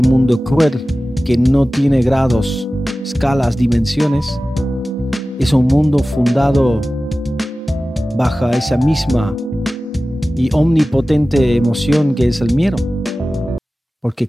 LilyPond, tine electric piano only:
\new Staff \with { instrumentName = "Tine electric piano" } { \time 4/4 \key a \minor \tempo 4 = 106 << { r1 | r2. b''8 d''8 | r2 r8 d''16 <g' e''>8 <e' c''>8 r16 | r4. e''8 d''8 f''8 g''8 a''8 |
r1 | r2. <f' d''>16 <g' e''>8 <f' d''>16 | } \\ { <a c' e' b'>1 | <g b d' b'>1 | <g c' e' b'>2.~ <g c' e' b'>8 <a d' f' c''>8~ | <a d' f' c''>2.~ <a d' f' c''>8 r8 |
<a c' e' b'>1 | <g b d' b'>2~ <g b d' b'>8 <g b d' b'>4. | } >> }